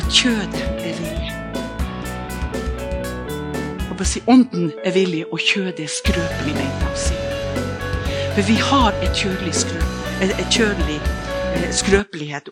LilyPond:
<<
  \new Staff \with { instrumentName = "Clean electric guitar" } { \time 4/4 \key fis \minor \tempo 4 = 120 r4 cis''8. d''16 e''4. r8 | r4 a'8 cis''8 b'8 a'4 r8 | r4 a'8 cis''16 gis'16 a'4 b'4 | cis''8 e''16 d''16 e''8 cis''8 cis''4 b'8 b'8 |
cis''8 e''16 d''16 cis''8 cis''8 b'8 b'8 b'4 | d''8 e''16 d''16 e''8 d''8 d''8 cis''8 b'4 | }
  \new Staff \with { instrumentName = "Clean electric guitar" } { \time 4/4 \key fis \minor fis'8 b'8 a'8 cis''8 b'8 a'8 b'8 cis''8 | a'8 b'8 a'8 b'8 cis''8 b'8 a'8 gis'8 | r1 | cis''8 a'8 b'8 cis''8 a'8 cis''8 e''8 cis''8 |
a'8 b'8 cis''8 a'8 e''8 a'8 cis''8 fis'8 | d''8 a'8 b'8 cis''8 a'8 cis''8 d''8 cis''8 | }
  \new Staff \with { instrumentName = "Clean electric guitar" } { \time 4/4 \key fis \minor << { r8 b'8 cis'8 fis'8 b'4. r8 | a'8 a8 d'8 a'8 d'8 a8 d'8 r8 | r1 | r1 |
r1 | r1 | } \\ { a,4. e4 gis,8 a,8 b,8~ | b,4 fis4. fis,4 b,8 | r1 | r1 |
r1 | r1 | } >> }
  \new Staff \with { instrumentName = "Overdriven electric guitar" } { \time 4/4 \key fis \minor <a, e a cis' e'>2.~ <a, e a cis' e'>8 <b, fis b d' fis'>8~ | <b, fis b d' fis'>2.~ <b, fis b d' fis'>8 r8 | r1 | <fis, cis fis a cis'>8 <fis a cis'>8 <fis, cis fis a cis'>8 <fis a cis'>4 <fis a cis'>4 <fis a cis'>8 |
<fis, cis fis a cis'>8 <fis a cis'>8 <fis, cis fis a cis'>8 <fis a cis'>4 <fis a cis'>4 <b, fis b d'>8 | <b, fis b d'>8 <fis b d'>8 <b, fis b d'>8 <fis b d'>4 <fis b d'>4 <fis b d'>8 | }
  \new Staff \with { instrumentName = "Fingered electric bass" } { \clef bass \time 4/4 \key fis \minor a,,4~ a,,16 a,8. a,,16 a,,4~ a,,16 b,,8 | b,,8 b,,16 b,,8 b,,8 b,,8. d,4 b,,16 r16 | r1 | fis,,8 fis,,4~ fis,,16 e,,8 e,,8 fis,,8. fis,,8 |
fis,,4.~ fis,,16 fis,,8 fis,,16 a,,16 fis,8. b,,8 | b,,8 b,,4~ b,,16 a,,8 a,,8 b,,8. b,,8 | }
  \new DrumStaff \with { instrumentName = "Drums" } \drummode { \time 4/4 <hh bd>8 <hh sn>8 <hh sn>16 bd16 hh16 sn16 hh16 bd16 hh8 <hh sn>8 <hh bd>8 | hh8 <hh sn>16 bd16 <hh sn>16 bd16 hh16 bd16 hh8 hh8 <hh sn>8 <hh bd>8 | <cymc bd>4 r4 r4 r4 | <cymc bd>8 cymc16 sn16 <cymc sn>8 <cymc bd>8 <cymc bd>8 cymc8 <cymc sn>8 cymc16 bd16 |
<cymc bd>8 cymc8 <cymc sn>8 <cymc bd>8 <cymc bd>8 cymc8 <cymc sn>8 <cymc bd sn>8 | cymc8 cymc16 sn16 <cymc sn>8 <cymc bd>8 <cymc bd>8 cymc8 <cymc sn>8 <cymc sn>16 bd16 | }
>>